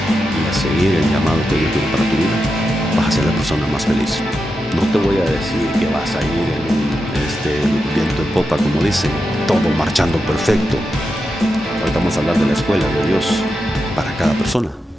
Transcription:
Already playing: distorted electric guitar G2 D4, overdriven electric guitar D3 G3, tonewheel organ G3 B3 D4 B4
0.07 fingered electric bass G1, distorted electric guitar D3 G3 B3, snare, ride, tambourine
0.11 distorted electric guitar D4
0.32 fingered electric bass G1, distorted electric guitar G3 B3 D4, ride, tambourine
0.54 fingered electric bass D2, distorted electric guitar D3 G3 B3 D4, kick, ride, tambourine
0.79 fingered electric bass G1, kick, snare, ride, tambourine
1.02 fingered electric bass G1, distorted electric guitar G2 D3 G3 B3, snare, ride, tambourine
1.07 distorted electric guitar D4
1.26 fingered electric bass B1, distorted electric guitar G3 B3 D4, kick, ride, tambourine
1.49 fingered electric bass A1, distorted electric guitar A2 E3 A3, tonewheel organ A3 C4 E4 C5, kick, ride, tambourine
1.53 distorted electric guitar C4 E4
1.73 ride
1.97 fingered electric bass A1, distorted electric guitar E3 A3 C4, snare, ride, tambourine
2.02 distorted electric guitar E4
2.21 distorted electric guitar A3 C4 E4, ride
2.25 fingered electric bass A1
2.44 fingered electric bass A1, distorted electric guitar E3 A3, kick, ride
2.49 distorted electric guitar C4 E4
2.68 fingered electric bass A1, kick, ride
2.92 fingered electric bass D2, distorted electric guitar A2 E3 A3 C4, snare, ride, tambourine
2.96 distorted electric guitar E4
3.15 fingered electric bass A1, distorted electric guitar C4 E4, kick, ride, tambourine
3.20 distorted electric guitar A3
3.39 fingered electric bass A1, distorted electric guitar A2 E3 A3 C4 E4, kick, closed hi-hat
3.63 fingered electric bass A1, tonewheel organ C3 E3 A3, snare
3.86 fingered electric bass A1, snare, closed hi-hat
4.11 fingered electric bass A1, distorted electric guitar A2 E3 A3 C4 E4, tonewheel organ C5, snare
4.26 tonewheel organ F#4 A4
4.32 fingered electric bass A1, tonewheel organ G4, kick, closed hi-hat
4.57 tonewheel organ C3 E3 A3
4.81 fingered electric bass A1, tonewheel organ D4, snare, closed hi-hat
5.04 fingered electric bass A1, kick
5.09 tonewheel organ C4
5.26 fingered electric bass A1, distorted electric guitar A2 E3 A3 C4, tonewheel organ E3, kick, closed hi-hat
5.30 tonewheel organ C3 A3, distorted electric guitar E4
5.51 fingered electric bass A1, snare
5.74 fingered electric bass A1, snare, closed hi-hat
5.98 fingered electric bass A1, distorted electric guitar A2 E3 A3 C4 E4
6.21 fingered electric bass A1, kick, closed hi-hat
6.46 fingered electric bass A1
6.69 fingered electric bass C2, snare, closed hi-hat
6.92 fingered electric bass C#2, kick
7.14 fingered electric bass D2, distorted electric guitar D3 F#3 A3 D4, kick, crash
7.39 fingered electric bass D2, snare
7.62 fingered electric bass D2, snare, closed hi-hat
7.68 tonewheel organ E4
7.73 tonewheel organ G#4 A4
7.86 fingered electric bass D2, tonewheel organ D3 F#3, distorted electric guitar D3 F#3 A3 D4, snare
7.90 tonewheel organ A3
8.10 fingered electric bass D2, kick, closed hi-hat
8.48 tonewheel organ A4
8.57 fingered electric bass D2, tonewheel organ C5, snare, closed hi-hat
8.73 tonewheel organ C5
8.81 fingered electric bass F#1, kick
8.95 tonewheel organ G4
9.05 fingered electric bass G1, distorted electric guitar G2 D3 G3 B3 D4, tonewheel organ D3 G3 B3, kick, closed hi-hat
9.27 fingered electric bass G1, tonewheel organ F#4, snare
9.31 tonewheel organ G4
9.52 fingered electric bass G1, snare, closed hi-hat
9.75 fingered electric bass G1, distorted electric guitar G2 D3 G3 B3 D4
9.98 fingered electric bass G1, kick, closed hi-hat
10.23 fingered electric bass G1, tonewheel organ D3 G3 B3
10.33 tonewheel organ D5
10.46 fingered electric bass B1, tonewheel organ E5, snare, closed hi-hat
10.63 tonewheel organ D5
10.70 fingered electric bass G1, kick
10.80 tonewheel organ D5
10.90 fingered electric bass A1, distorted electric guitar A2 E3 A3 C4, tonewheel organ E5, kick, crash
10.94 distorted electric guitar E4
11.11 tonewheel organ D5
11.17 fingered electric bass A1
11.24 tonewheel organ C#5
11.28 tonewheel organ D5
11.40 fingered electric bass A1, tonewheel organ E5, snare, closed hi-hat
11.59 distorted electric guitar E4, tonewheel organ D5
11.63 fingered electric bass A1, distorted electric guitar A2 E3 A3 C4, tonewheel organ E3 A3 C4
11.74 tonewheel organ C5 E5
11.87 fingered electric bass A1, kick, closed hi-hat
12.30 tonewheel organ C#5
12.35 fingered electric bass A1, tonewheel organ D5, snare, closed hi-hat
12.52 tonewheel organ E3 A4
12.56 fingered electric bass A1, tonewheel organ A3 C4, kick
12.67 tonewheel organ D5
12.79 fingered electric bass A1, distorted electric guitar A2 E3 A3 C4 E4, tonewheel organ E3 A3 C4 A4, kick, closed hi-hat
12.94 tonewheel organ G#4 A4
13.04 fingered electric bass A1
13.27 fingered electric bass A1, snare, closed hi-hat
13.50 fingered electric bass A1, distorted electric guitar A2 E3 A3 C4 E4
13.75 fingered electric bass A1, kick, closed hi-hat
13.98 fingered electric bass A1
14.20 fingered electric bass C2, tonewheel organ C5, snare, closed hi-hat
14.39 tonewheel organ G4
14.46 fingered electric bass C2, kick

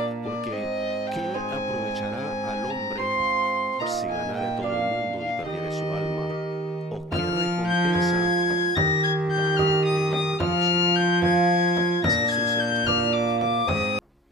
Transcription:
Already playing: lute A#2 D4 A#4, cello A#2, bassoon D4
0.24 violin D5
0.52 lute G#2, cello G#2, bassoon C4, violin D#5
1.07 violin G5
1.34 lute G#3 D#4 C5, bassoon C4, violin G#5
2.15 bassoon C4, violin G#5
2.70 violin A#5
2.98 bassoon C4, lute F4 C5, violin C6
3.80 cello A#2, lute A#2 A#3 F4 D#5, bassoon D#4, violin A#5
4.09 violin G#5
4.36 violin G5
4.63 lute A#3 F4 D5, bassoon D4, violin F5
5.18 violin F5
5.45 lute D#3, cello D#3, bassoon G4, violin D#5
6.29 lute A#3 G4 D#5
7.11 cello F3, lute F3, bassoon F4, violin F6, frame drum
7.67 violin G6
7.94 lute G#3 F4 C5, bassoon F4, violin G#6, frame drum
8.50 frame drum
8.75 lute D#3, cello D#3, bassoon G4, violin A#6, frame drum
9.04 violin G#6
9.30 violin G6
9.57 lute G4 D#5, violin F6, frame drum
9.85 violin D#6
10.13 violin D#6, frame drum
10.40 lute F3, cello F3, bassoon F4, violin F6, frame drum
10.96 violin G6
11.22 lute C4 F4 C5, bassoon F4, violin G#6, frame drum
11.77 frame drum
12.04 lute A#2, cello A#2, bassoon D4, violin A#6, frame drum
12.31 violin G#6
12.60 violin G6
12.85 lute A#3 F4 D5, bassoon D4, violin F6, frame drum
13.13 violin D6
13.40 violin D6, frame drum
13.67 cello G#2, lute G#2, bassoon C4, violin D#6, frame drum

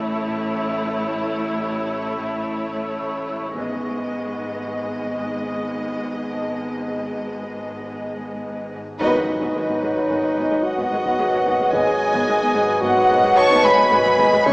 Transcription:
Already playing: synth drone A1, harp A2, cello section A2, viola section A3 E4, violin section C#5
0.01 harp A3
0.28 harp A2
0.55 harp A2
0.82 harp A2
1.09 harp A2
1.37 harp A2
1.65 harp A2
1.92 harp A3
2.19 harp A2
2.46 harp A2
2.73 harp A3
3.01 harp A2, vibraphone C#6
3.28 harp A2
3.55 double bass section G#1, synth drone G#1, cello section G#2, harp G#2, viola section G#3 B3, violin section D#5, taiko
3.83 harp G#2
4.10 harp G#2
4.37 harp G#2
4.65 harp G#3
4.92 harp G#2
5.19 harp G#2, vibraphone D#6
5.46 harp G#3
5.74 harp G#2
6.01 harp G#2
6.28 harp G#2, vibraphone A5
6.55 harp G#2
6.82 harp G#2
7.10 harp G#2
7.37 harp G#3
7.64 harp G#2
7.92 harp G#2
8.19 harp G#3
8.46 harp G#2
8.74 harp G#2
9.00 double bass section G#1, synth drone G#1, cello section G#2, harp G#2, french horn section F#3 B4, viola section B3 F#4, clarinet D#4, violin section B4 D#5, taiko, impact
9.14 cello section G#2, viola section G#3
9.28 harp G#3
9.41 cello section G#2, viola section B3, taiko
9.55 double bass section G#1, harp G#2, cello section G#2, viola section G#3
9.68 cello section G#2, viola section B3
9.82 double bass section G#1, harp G#2, cello section G#2, viola section G#3, vibraphone C#5
9.96 cello section G#2, viola section F#3
10.09 double bass section G#1, cello section G#2, harp G#3, viola section B3, taiko
10.23 cello section G#2, viola section G#3
10.37 double bass section G#1, cello section G#2, harp G#2, viola section B3
10.50 cello section G#2, viola section G#3
10.64 harp G#2, clarinet F#4, violin section D#5 F#5
10.78 cello section G#2, viola section B3, taiko
10.91 double bass section G#1, cello section G#2, harp G#2, viola section G#3
11.05 cello section G#2, viola section B3, taiko
11.18 double bass section G#1, cello section G#2, harp G#2, viola section G#3, vibraphone B4
11.32 cello section G#2, viola section F#3
11.46 double bass section G#1, cello section G#2, harp G#3, viola section B3, taiko
11.60 cello section G#2, viola section G#3
11.72 double bass section G#1, cello section G#2, harp G#2, viola section B3, clarinet G#4, violin section D#5 G#5, taiko
11.86 cello section G#2, viola section G#3
12.01 harp G#3
12.14 cello section G#2, viola section B3, taiko
12.28 double bass section G#1, cello section G#2, harp G#2, viola section G#3
12.41 cello section G#2, viola section B3
12.54 double bass section G#1, harp G#2, cello section G#2, viola section G#3
12.68 cello section G#2, viola section F#3
12.81 double bass section G#1, cello section G#2, harp G#3, viola section B3, clarinet F#4, violin section D#5 F#5, taiko
12.95 cello section G#2, viola section G#3
13.09 double bass section G#1, cello section G#2, harp G#2, viola section B3
13.23 cello section G#2, viola section G#3
13.36 harp G#2, clarinet C#5, violin section A5 C#6
13.50 cello section G#2, viola section B3, taiko
13.63 double bass section G#1, cello section G#2, harp G#2, viola section G#3, clarinet B4, violin section G#5 B5
13.77 cello section G#2, viola section B3, taiko
13.91 double bass section G#1, cello section G#2, harp G#2, viola section G#3
14.05 cello section G#2, viola section F#3
14.18 double bass section G#1, cello section G#2, harp G#3, viola section B3, taiko
14.32 cello section G#2, viola section G#3
14.45 synth drone G#1, double bass section C#2, cello section C#3, harp C#3, french horn section E3 G#4, viola section G#3 E4, clarinet C#5, violin section G#5 C#6, taiko

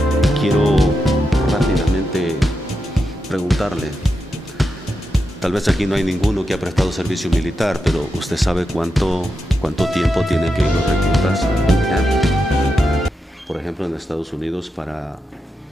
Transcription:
Already playing: analog synth bass D2, string machine C3 F3 D4, tine electric piano C4 E4 F4 A4, analog synth lead C5
0.11 closed hi-hat
0.23 analog synth bass D3, kick, snare, clap, high conga
0.51 analog synth bass D2, string machine F#3 C4 E4, tine electric piano C4 E4 F#4 C5, closed hi-hat, low conga
0.66 closed hi-hat
0.78 kick, snare, muted conga
1.05 analog synth bass D2, tine electric piano B5, snare, low conga
1.20 tine electric piano A5
1.32 analog synth bass C2, string machine D3 A#3 F4, tine electric piano D4 F4 G4 A#4 G5, kick, snare, high conga
1.48 snare
1.60 analog synth bass F#1, tine electric piano D4 F4 G4 A#4, snare, high conga
1.69 tine electric piano E5
1.75 snare
1.87 kick, closed hi-hat
2.15 closed hi-hat, muted conga
2.29 closed hi-hat
2.42 kick, snare, clap, high conga
2.69 closed hi-hat, low conga
2.84 closed hi-hat
2.96 kick, closed hi-hat, muted conga, low conga
3.24 closed hi-hat, muted conga
3.38 closed hi-hat
3.51 kick, snare, clap, high conga
3.79 closed hi-hat, high conga
3.93 closed hi-hat
4.05 kick, closed hi-hat
4.21 closed hi-hat
4.33 closed hi-hat, muted conga
4.47 closed hi-hat
4.60 kick, snare, clap, high conga
4.87 closed hi-hat, low conga
5.02 closed hi-hat
5.14 kick, closed hi-hat, muted conga
5.29 closed hi-hat
5.42 closed hi-hat, muted conga
5.56 closed hi-hat
5.69 kick, snare, clap, high conga
5.96 closed hi-hat, high conga
6.11 closed hi-hat
6.24 kick, closed hi-hat
6.51 closed hi-hat, muted conga
6.66 closed hi-hat
6.77 kick, snare, clap, high conga
6.93 closed hi-hat
7.05 closed hi-hat, low conga
7.20 closed hi-hat
7.32 kick, closed hi-hat, muted conga, low conga
7.60 closed hi-hat, muted conga
7.75 closed hi-hat
7.87 kick, snare, clap, high conga
8.02 closed hi-hat
8.14 closed hi-hat, high conga
8.29 closed hi-hat
8.42 kick, closed hi-hat
8.57 closed hi-hat
8.69 closed hi-hat, muted conga
8.84 closed hi-hat
8.96 kick, snare, clap, high conga
9.11 closed hi-hat
9.24 closed hi-hat, low conga
9.39 closed hi-hat
9.51 kick, closed hi-hat, muted conga
9.65 closed hi-hat
9.78 analog synth lead E5, closed hi-hat, low conga
9.93 closed hi-hat
10.05 kick, high tom, high conga
10.20 mid tom
10.33 mid tom, high conga
10.47 floor tom
10.60 analog synth bass G1, string machine F3 B3 G4, tine electric piano D4 F4 A4 B4, analog synth lead F5, kick, crash
10.75 closed hi-hat
10.87 analog synth bass G1, closed hi-hat, muted conga
11.02 closed hi-hat
11.14 analog synth bass G2, kick, snare, clap, high conga
11.29 closed hi-hat
11.41 analog synth bass A1, string machine C3 A3 G4, tine electric piano C4 E4 G4 B4, analog synth lead E5, closed hi-hat, low conga
11.57 closed hi-hat
11.69 analog synth lead G5, kick, closed hi-hat, muted conga, low conga
11.84 closed hi-hat
11.96 analog synth bass C2, closed hi-hat, muted conga
12.11 closed hi-hat
12.23 analog synth bass G1, kick, snare, clap, high conga
12.38 closed hi-hat
12.50 analog synth bass C#2, tine electric piano C4 E4 G4 B4, open hi-hat, high conga
12.65 closed hi-hat
12.78 analog synth bass D2, string machine C3 F3 D4, tine electric piano C4 D4 F4 A4, analog synth lead F5, kick, closed hi-hat
12.93 closed hi-hat
13.05 analog synth bass D2

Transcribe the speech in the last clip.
quiero rápidamente preguntarle, Tal vez aquí no hay ninguno que ha prestado servicio militar, pero usted sabe cuánto, cuánto tiempo tienen que ir los reclutas al boot camp, por ejemplo en Estados Unidos, para,